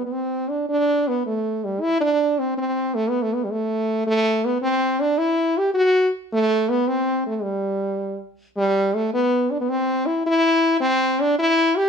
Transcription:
0, 0, Header, 1, 2, 480
1, 0, Start_track
1, 0, Key_signature, 1, "major"
1, 0, Tempo, 374766
1, 875, Time_signature, 6, 3, 24, 8
1, 15227, End_track
2, 0, Start_track
2, 0, Title_t, "French horn"
2, 0, Program_c, 0, 60
2, 70, Note_on_c, 0, 59, 67
2, 154, Note_on_c, 0, 60, 96
2, 174, Note_off_c, 0, 59, 0
2, 627, Note_on_c, 0, 62, 81
2, 646, Note_off_c, 0, 60, 0
2, 868, Note_off_c, 0, 62, 0
2, 883, Note_on_c, 0, 62, 101
2, 1383, Note_on_c, 0, 59, 87
2, 1402, Note_off_c, 0, 62, 0
2, 1606, Note_off_c, 0, 59, 0
2, 1621, Note_on_c, 0, 57, 86
2, 2104, Note_on_c, 0, 55, 88
2, 2123, Note_off_c, 0, 57, 0
2, 2326, Note_on_c, 0, 64, 111
2, 2345, Note_off_c, 0, 55, 0
2, 2563, Note_off_c, 0, 64, 0
2, 2570, Note_on_c, 0, 62, 106
2, 3059, Note_on_c, 0, 60, 92
2, 3079, Note_off_c, 0, 62, 0
2, 3290, Note_off_c, 0, 60, 0
2, 3297, Note_on_c, 0, 60, 95
2, 3776, Note_on_c, 0, 57, 99
2, 3796, Note_off_c, 0, 60, 0
2, 3954, Note_on_c, 0, 59, 89
2, 3973, Note_off_c, 0, 57, 0
2, 4130, Note_on_c, 0, 57, 105
2, 4149, Note_off_c, 0, 59, 0
2, 4276, Note_on_c, 0, 59, 78
2, 4295, Note_off_c, 0, 57, 0
2, 4409, Note_on_c, 0, 55, 69
2, 4428, Note_off_c, 0, 59, 0
2, 4504, Note_on_c, 0, 57, 102
2, 4524, Note_off_c, 0, 55, 0
2, 5203, Note_off_c, 0, 57, 0
2, 5211, Note_on_c, 0, 57, 115
2, 5703, Note_on_c, 0, 59, 92
2, 5722, Note_off_c, 0, 57, 0
2, 5909, Note_off_c, 0, 59, 0
2, 5917, Note_on_c, 0, 60, 107
2, 6409, Note_on_c, 0, 62, 100
2, 6428, Note_off_c, 0, 60, 0
2, 6637, Note_on_c, 0, 64, 117
2, 6657, Note_off_c, 0, 62, 0
2, 7146, Note_on_c, 0, 67, 100
2, 7165, Note_off_c, 0, 64, 0
2, 7349, Note_off_c, 0, 67, 0
2, 7356, Note_on_c, 0, 66, 113
2, 7811, Note_off_c, 0, 66, 0
2, 8104, Note_on_c, 0, 57, 117
2, 8573, Note_on_c, 0, 59, 101
2, 8592, Note_off_c, 0, 57, 0
2, 8811, Note_on_c, 0, 60, 113
2, 8830, Note_off_c, 0, 59, 0
2, 9292, Note_off_c, 0, 60, 0
2, 9308, Note_on_c, 0, 57, 83
2, 9512, Note_on_c, 0, 55, 84
2, 9531, Note_off_c, 0, 57, 0
2, 10489, Note_off_c, 0, 55, 0
2, 10979, Note_on_c, 0, 55, 112
2, 11467, Note_on_c, 0, 57, 98
2, 11486, Note_off_c, 0, 55, 0
2, 11689, Note_off_c, 0, 57, 0
2, 11705, Note_on_c, 0, 59, 107
2, 12177, Note_on_c, 0, 62, 85
2, 12196, Note_off_c, 0, 59, 0
2, 12299, Note_off_c, 0, 62, 0
2, 12307, Note_on_c, 0, 59, 90
2, 12417, Note_on_c, 0, 60, 117
2, 12436, Note_off_c, 0, 59, 0
2, 12890, Note_on_c, 0, 64, 97
2, 12909, Note_off_c, 0, 60, 0
2, 13119, Note_off_c, 0, 64, 0
2, 13145, Note_on_c, 0, 64, 121
2, 13799, Note_off_c, 0, 64, 0
2, 13836, Note_on_c, 0, 60, 124
2, 14349, Note_on_c, 0, 62, 115
2, 14368, Note_off_c, 0, 60, 0
2, 14566, Note_off_c, 0, 62, 0
2, 14583, Note_on_c, 0, 64, 127
2, 15065, Note_on_c, 0, 67, 115
2, 15084, Note_off_c, 0, 64, 0
2, 15227, Note_off_c, 0, 67, 0
2, 15227, End_track
0, 0, End_of_file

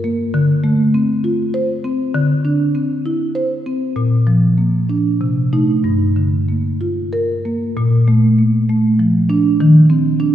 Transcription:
0, 0, Header, 1, 2, 480
1, 0, Start_track
1, 0, Key_signature, -2, "minor"
1, 0, Tempo, 603015
1, 272, Time_signature, 3, 2, 24, 8
1, 3152, Tempo, 622407
1, 4112, Tempo, 641711
1, 6032, Tempo, 606673
1, 8071, End_track
2, 0, Start_track
2, 0, Title_t, "Marimba"
2, 0, Program_c, 0, 12
2, 0, Note_on_c, 0, 43, 60
2, 0, Note_on_c, 0, 70, 61
2, 32, Note_on_c, 0, 58, 47
2, 175, Note_off_c, 0, 70, 0
2, 240, Note_off_c, 0, 43, 0
2, 270, Note_on_c, 0, 50, 65
2, 272, Note_off_c, 0, 58, 0
2, 507, Note_on_c, 0, 57, 51
2, 752, Note_on_c, 0, 60, 42
2, 890, Note_off_c, 0, 57, 0
2, 988, Note_on_c, 0, 65, 49
2, 1130, Note_off_c, 0, 60, 0
2, 1226, Note_on_c, 0, 72, 53
2, 1368, Note_off_c, 0, 65, 0
2, 1468, Note_on_c, 0, 60, 51
2, 1608, Note_off_c, 0, 72, 0
2, 1670, Note_off_c, 0, 50, 0
2, 1706, Note_off_c, 0, 60, 0
2, 1707, Note_on_c, 0, 50, 64
2, 1948, Note_on_c, 0, 62, 50
2, 2188, Note_on_c, 0, 60, 41
2, 2334, Note_off_c, 0, 62, 0
2, 2433, Note_on_c, 0, 64, 46
2, 2574, Note_off_c, 0, 60, 0
2, 2668, Note_on_c, 0, 72, 57
2, 2816, Note_off_c, 0, 64, 0
2, 2915, Note_on_c, 0, 60, 44
2, 3054, Note_off_c, 0, 72, 0
2, 3122, Note_off_c, 0, 50, 0
2, 3153, Note_on_c, 0, 46, 59
2, 3154, Note_off_c, 0, 60, 0
2, 3390, Note_on_c, 0, 53, 49
2, 3629, Note_on_c, 0, 58, 35
2, 3774, Note_off_c, 0, 53, 0
2, 3873, Note_on_c, 0, 62, 49
2, 4016, Note_off_c, 0, 58, 0
2, 4084, Note_off_c, 0, 46, 0
2, 4114, Note_off_c, 0, 62, 0
2, 4115, Note_on_c, 0, 48, 46
2, 4354, Note_on_c, 0, 57, 40
2, 4355, Note_on_c, 0, 63, 51
2, 4568, Note_off_c, 0, 57, 0
2, 4569, Note_off_c, 0, 63, 0
2, 4577, Note_off_c, 0, 48, 0
2, 4588, Note_on_c, 0, 43, 56
2, 4828, Note_on_c, 0, 50, 41
2, 5070, Note_on_c, 0, 58, 35
2, 5215, Note_off_c, 0, 50, 0
2, 5311, Note_on_c, 0, 65, 42
2, 5456, Note_off_c, 0, 58, 0
2, 5549, Note_on_c, 0, 70, 49
2, 5697, Note_off_c, 0, 65, 0
2, 5793, Note_on_c, 0, 58, 44
2, 5937, Note_off_c, 0, 70, 0
2, 6001, Note_off_c, 0, 43, 0
2, 6029, Note_on_c, 0, 46, 65
2, 6032, Note_off_c, 0, 58, 0
2, 6274, Note_on_c, 0, 57, 50
2, 6518, Note_on_c, 0, 58, 36
2, 6662, Note_off_c, 0, 57, 0
2, 6760, Note_off_c, 0, 58, 0
2, 6761, Note_on_c, 0, 57, 47
2, 7000, Note_on_c, 0, 53, 44
2, 7146, Note_off_c, 0, 57, 0
2, 7237, Note_on_c, 0, 62, 65
2, 7384, Note_off_c, 0, 53, 0
2, 7447, Note_off_c, 0, 46, 0
2, 7478, Note_off_c, 0, 62, 0
2, 7482, Note_on_c, 0, 51, 68
2, 7715, Note_on_c, 0, 60, 50
2, 7952, Note_on_c, 0, 62, 57
2, 8071, Note_off_c, 0, 51, 0
2, 8071, Note_off_c, 0, 60, 0
2, 8071, Note_off_c, 0, 62, 0
2, 8071, End_track
0, 0, End_of_file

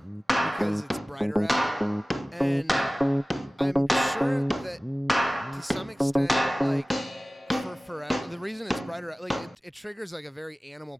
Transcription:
0, 0, Header, 1, 3, 480
1, 0, Start_track
1, 0, Tempo, 600000
1, 1683, Time_signature, 4, 2, 24, 8
1, 7640, End_track
2, 0, Start_track
2, 0, Title_t, "FM bass"
2, 0, Program_c, 0, 39
2, 5, Note_on_c, 0, 44, 96
2, 160, Note_off_c, 0, 44, 0
2, 243, Note_on_c, 0, 32, 100
2, 399, Note_off_c, 0, 32, 0
2, 485, Note_on_c, 0, 44, 102
2, 640, Note_off_c, 0, 44, 0
2, 722, Note_on_c, 0, 32, 100
2, 879, Note_off_c, 0, 32, 0
2, 965, Note_on_c, 0, 44, 90
2, 1042, Note_off_c, 0, 44, 0
2, 1085, Note_on_c, 0, 44, 98
2, 1163, Note_off_c, 0, 44, 0
2, 1204, Note_on_c, 0, 32, 107
2, 1360, Note_off_c, 0, 32, 0
2, 1445, Note_on_c, 0, 44, 100
2, 1601, Note_off_c, 0, 44, 0
2, 1683, Note_on_c, 0, 37, 99
2, 1839, Note_off_c, 0, 37, 0
2, 1924, Note_on_c, 0, 49, 98
2, 2080, Note_off_c, 0, 49, 0
2, 2163, Note_on_c, 0, 37, 104
2, 2319, Note_off_c, 0, 37, 0
2, 2405, Note_on_c, 0, 49, 108
2, 2561, Note_off_c, 0, 49, 0
2, 2643, Note_on_c, 0, 37, 109
2, 2799, Note_off_c, 0, 37, 0
2, 2885, Note_on_c, 0, 49, 97
2, 2962, Note_off_c, 0, 49, 0
2, 3005, Note_on_c, 0, 49, 91
2, 3082, Note_off_c, 0, 49, 0
2, 3125, Note_on_c, 0, 37, 107
2, 3281, Note_off_c, 0, 37, 0
2, 3365, Note_on_c, 0, 49, 96
2, 3603, Note_on_c, 0, 37, 99
2, 3615, Note_off_c, 0, 49, 0
2, 3844, Note_on_c, 0, 49, 103
2, 3856, Note_off_c, 0, 37, 0
2, 4084, Note_on_c, 0, 37, 103
2, 4096, Note_off_c, 0, 49, 0
2, 4322, Note_on_c, 0, 49, 94
2, 4334, Note_off_c, 0, 37, 0
2, 4478, Note_off_c, 0, 49, 0
2, 4562, Note_on_c, 0, 37, 102
2, 4718, Note_off_c, 0, 37, 0
2, 4803, Note_on_c, 0, 49, 94
2, 4881, Note_off_c, 0, 49, 0
2, 4922, Note_on_c, 0, 49, 90
2, 5001, Note_off_c, 0, 49, 0
2, 5045, Note_on_c, 0, 37, 105
2, 5200, Note_off_c, 0, 37, 0
2, 5283, Note_on_c, 0, 49, 99
2, 5439, Note_off_c, 0, 49, 0
2, 7640, End_track
3, 0, Start_track
3, 0, Title_t, "Drums"
3, 239, Note_on_c, 9, 38, 79
3, 241, Note_on_c, 9, 39, 96
3, 242, Note_on_c, 9, 36, 107
3, 319, Note_off_c, 9, 38, 0
3, 321, Note_off_c, 9, 39, 0
3, 322, Note_off_c, 9, 36, 0
3, 722, Note_on_c, 9, 36, 99
3, 802, Note_off_c, 9, 36, 0
3, 1200, Note_on_c, 9, 38, 100
3, 1202, Note_on_c, 9, 39, 121
3, 1204, Note_on_c, 9, 36, 118
3, 1280, Note_off_c, 9, 38, 0
3, 1282, Note_off_c, 9, 39, 0
3, 1284, Note_off_c, 9, 36, 0
3, 1683, Note_on_c, 9, 36, 108
3, 1763, Note_off_c, 9, 36, 0
3, 2160, Note_on_c, 9, 38, 80
3, 2162, Note_on_c, 9, 39, 98
3, 2163, Note_on_c, 9, 36, 108
3, 2240, Note_off_c, 9, 38, 0
3, 2242, Note_off_c, 9, 39, 0
3, 2243, Note_off_c, 9, 36, 0
3, 2643, Note_on_c, 9, 36, 100
3, 2723, Note_off_c, 9, 36, 0
3, 3122, Note_on_c, 9, 38, 101
3, 3124, Note_on_c, 9, 39, 113
3, 3126, Note_on_c, 9, 36, 114
3, 3202, Note_off_c, 9, 38, 0
3, 3204, Note_off_c, 9, 39, 0
3, 3206, Note_off_c, 9, 36, 0
3, 3603, Note_on_c, 9, 36, 111
3, 3683, Note_off_c, 9, 36, 0
3, 4081, Note_on_c, 9, 38, 78
3, 4083, Note_on_c, 9, 36, 106
3, 4083, Note_on_c, 9, 39, 102
3, 4161, Note_off_c, 9, 38, 0
3, 4163, Note_off_c, 9, 36, 0
3, 4163, Note_off_c, 9, 39, 0
3, 4563, Note_on_c, 9, 36, 96
3, 4643, Note_off_c, 9, 36, 0
3, 5041, Note_on_c, 9, 38, 94
3, 5043, Note_on_c, 9, 39, 120
3, 5045, Note_on_c, 9, 36, 118
3, 5121, Note_off_c, 9, 38, 0
3, 5123, Note_off_c, 9, 39, 0
3, 5125, Note_off_c, 9, 36, 0
3, 5522, Note_on_c, 9, 36, 107
3, 5522, Note_on_c, 9, 38, 52
3, 5522, Note_on_c, 9, 49, 90
3, 5602, Note_off_c, 9, 36, 0
3, 5602, Note_off_c, 9, 38, 0
3, 5602, Note_off_c, 9, 49, 0
3, 6001, Note_on_c, 9, 38, 52
3, 6002, Note_on_c, 9, 36, 107
3, 6081, Note_off_c, 9, 38, 0
3, 6082, Note_off_c, 9, 36, 0
3, 6482, Note_on_c, 9, 36, 99
3, 6483, Note_on_c, 9, 38, 53
3, 6562, Note_off_c, 9, 36, 0
3, 6563, Note_off_c, 9, 38, 0
3, 6962, Note_on_c, 9, 38, 58
3, 6964, Note_on_c, 9, 36, 119
3, 7042, Note_off_c, 9, 38, 0
3, 7044, Note_off_c, 9, 36, 0
3, 7442, Note_on_c, 9, 36, 110
3, 7442, Note_on_c, 9, 38, 59
3, 7522, Note_off_c, 9, 36, 0
3, 7522, Note_off_c, 9, 38, 0
3, 7640, End_track
0, 0, End_of_file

